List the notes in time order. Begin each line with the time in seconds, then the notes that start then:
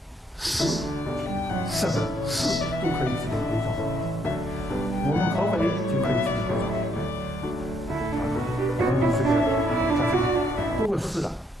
0.59 D2 E3 D4 F#4 D5 E5
0.82 D3 D5
1.06 B1 D4 G4 D5
1.26 G3 G5
1.50 A1 F#3 F#5
1.72 E3 E5
1.95 D3 C#4 E4 A4 D5
2.16 C#3 C#5
2.39 B1 E3 E5
2.61 D5
2.73 E5
2.84 D4 F#4 F#5
3.06 D5
3.31 A1 D3 D4 E4 A4 E5
3.78 A1 C#3 C#4 E4 A4
4.02 E3
4.24 D2 F#3 D4 F#4 A4 E5
4.47 D5
4.70 B1 G3 D4 G4 B4
4.92 G5
5.14 A1 A3 F#5
5.37 E5
5.59 G3 A3 E4 C#5 D5
5.81 C#5
6.03 B1 F#3 B3 B4 E5
6.26 D5
6.49 A1 A3 E4 G4 C#5
6.61 D5
6.71 E5
6.83 C#5
6.94 D2 F#3 D5
7.43 A3 D4 F#4
7.89 D2 E4 A4
8.01 A2
8.12 D4
8.24 A4
8.35 B1 F#4 B4
8.46 B2
8.57 D4 G4
8.69 B4
8.79 A1 F#4 C#5
8.92 E2
9.02 E4
9.13 C#5
9.24 D4 E5 A5
9.36 E5
9.46 C#4 A4
9.58 E4
9.68 B1 E4 D5
9.80 F#2
9.90 D4
10.01 E4 D5
10.12 F#4 F#5
10.25 D5
10.35 D4 F#4
10.47 D4
10.58 A1 E4 E5
10.70 E2
10.82 E4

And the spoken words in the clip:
市、省市都可以制定规章。我们合肥就可以制定规章，啊，我们是这个，它这个各个市的，